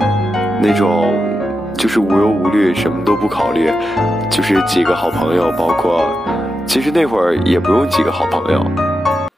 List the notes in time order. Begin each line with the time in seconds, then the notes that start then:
0.00 G#1 G#2 C5 G#5
0.19 F#3
0.34 C4 A#4 F#5
0.52 A#3
0.68 G#2 G#4 F5
0.86 G#3
1.02 D#4 F#4 D#5
1.22 C4
1.40 C#2 F4 C#5
1.58 F3
1.76 C#4
1.95 G#3
2.10 G#2 D#5 G#5 D#6
2.28 F3
2.45 C#4 C#5 A#5 C#6
2.63 G#3
2.76 A#1 F3 A#3 C#4
3.07 C5 C6
3.39 A#4 F5 A#5
3.67 F4 F5
3.96 A1 F3 C4 D#4 A4 F5 A5
4.55 F#5 D#6 F#6
4.85 F5 C#6 F6
5.12 A#1 F3 A#3 C#4
5.41 D#5 D#6
5.69 C#5 A#5 C#6
5.99 G#4 G#5
6.26 C#2 F3 A#3 C#4 A#4 F5 A#5
7.36 F#2 F3 A#3 C#4
7.65 D#5 D#6
7.93 C#5 A#5 C#6
8.22 A#4 A#5
8.48 F#2 D#3 A3 C#4
8.77 D#5 D#6
9.05 C#5 A5 C#6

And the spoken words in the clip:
那种就是无忧无虑，什么都不考虑，就是几个好朋友，包括其实那会儿也不用几个好朋友，